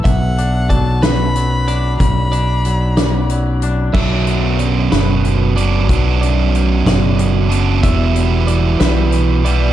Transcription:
<<
  \new Staff \with { instrumentName = "Violin" } { \time 6/8 \key b \minor \tempo 4. = 62 fis''4 a''8 b''4. | b''2 r4 | r2. | r2. |
r2. | }
  \new Staff \with { instrumentName = "Clean electric guitar" } { \time 6/8 \key b \minor e''4 d''8 b'4 d''8~ | d''8 d''4 d''4 r8 | e''4 d''8 b'4 d''8~ | d''8 d''4 d''4 r8 |
e''4 d''8 b'4 d''8 | }
  \new Staff \with { instrumentName = "Distorted electric guitar" } { \clef bass \time 6/8 \key b \minor r2. | r2. | <b,, fis, b, fis d'>2~ <b,, fis, b, fis d'>8 <b,, fis, b, fis d'>8 | <b,, fis, b, fis d'>2~ <b,, fis, b, fis d'>8 <b,, fis, b, fis d'>8 |
<e, b, e g b e'>2~ <e, b, e g b e'>8 <e, b, e g b e'>8 | }
  \new Staff \with { instrumentName = "Clean electric guitar" } { \clef bass \time 6/8 \key b \minor b,,8 d'8 fis8 fis,8 fis8 d'8 | b,,8 d'8 fis8 fis,8 fis8 d'8 | b,,8 fis,8 fis,8 b,8 fis,8 b,8 | b,,8 fis,8 fis,8 b,8 fis,8 b,8 |
e,8 b,8 e8 g8 e8 g8 | }
  \new Staff \with { instrumentName = "Fingered electric bass" } { \clef bass \time 6/8 \key b \minor b,,2. | b,,2. | b,,4. fis,,4. | b,,4. fis,,4. |
e,,4. b,,4. | }
  \new DrumStaff \with { instrumentName = "Drums" } \drummode { \time 6/8 <hh bd>8 hh8 <hh bd>8 <hh sn>8 hh8 hh8 | <hh bd>8 hh8 hh8 <hh sn>8 hh8 hh8 | <cymc bd>8 hh8 hh8 <hh sn>8 hh8 hh8 | <hh bd>8 hh8 hh8 <hh bd sn>8 hh8 hh8 |
<hh bd>8 hh8 hh8 <hh sn>8 hh8 hh8 | }
>>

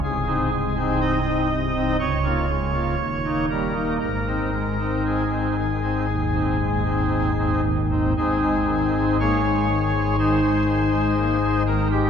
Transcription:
<<
  \new Staff \with { instrumentName = "Pipe organ" } { \time 4/4 \key aes \major \tempo 4 = 60 aes'4 ees''4 des''4. bes'8 | bes'4 aes'2~ aes'8 r8 | <c' ees' aes'>4 <aes' des''>4 <ees' aes' c''>4. bes'16 g'16 | }
  \new Staff \with { instrumentName = "Pipe organ" } { \time 4/4 \key aes \major << { c,16 <c' ees'>16 aes16 <c' ees'>8 <c' ees'>16 c16 <c' ees'>16 des,16 <bes f'>16 aes16 <bes f'>16 ees,16 <bes ees'>16 g16 <bes ees'>16 | aes,16 <c' ees'>16 aes16 <c' ees'>8 <c' ees'>16 ees16 <c' ees'>16 ees,16 <c' ees'>16 aes16 <c' ees'>8 <c' ees'>16 ees16 <c' ees'>16 | aes,16 aes16 ees16 aes16 bes16 aes16 ees16 aes16 ees16 aes16 ees16 aes16 bes16 aes16 ees16 aes16 | } \\ { c,,2 des,,4 ees,,4 | aes,,2 ees,,2 | aes,,1 | } >> }
>>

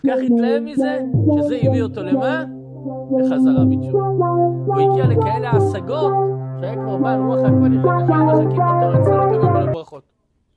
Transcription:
<<
  \new Staff \with { instrumentName = "Synth arpeggio sound" } { \time 4/4 \key f \mixolydian \tempo 4 = 123 r1 | r1 | r1 | r1 |
c''16 c'''16 g''16 a''16 a'16 g'16 c'''16 ees''16 c''16 c''16 d''16 c''16 a'16 g'16 d''16 ees''16 | }
  \new Staff \with { instrumentName = "Analog polysynth" } { \time 4/4 \key f \mixolydian c'16 r16 bes8 r8 c'8 r8 d'8 r16 c'16 r8 | r16 c'8 r4. c'4. r16 | g'16 r16 f'8 r8 g'8 r8 a'8 r16 g'16 r8 | r16 g'8 r4. c'4. r16 |
f'16 r16 ees'8 r8 f'8 r8 g'8 r16 f'16 r8 | }
  \new Staff \with { instrumentName = "Synth drone" } { \clef bass \time 4/4 \key f \mixolydian c1~ | c1~ | c1~ | c1~ |
c1 | }
  \new DrumStaff \with { instrumentName = "Drums" } \drummode { \time 4/4 r4 r4 r16 toml8. r16 toml8. | r4 r4 r4 r16 toml8. | r4 r4 r16 toml8. r16 toml8. | r4 r4 r4 r16 toml8. |
r4 r4 r16 toml8. r16 toml8. | }
>>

